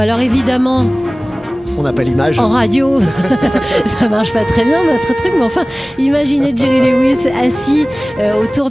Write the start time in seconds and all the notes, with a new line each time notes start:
0.47 F1
0.78 F4
1.08 D#4
1.49 F4
1.65 F4
3.04 G#4
4.10 A#4
5.25 F1
6.62 C5
7.14 F4
7.55 G#4
7.76 A#4
7.84 C5
7.92 A#4
8.00 C5
8.09 A#4
8.16 C5
8.25 A#4
8.33 C5
8.41 A#4
8.49 C5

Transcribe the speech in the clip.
alors évidemment, on n'a pas l'image. En radio, ça marche pas très bien notre truc, mais enfin, imaginez Jerry Lewis assis euh, autour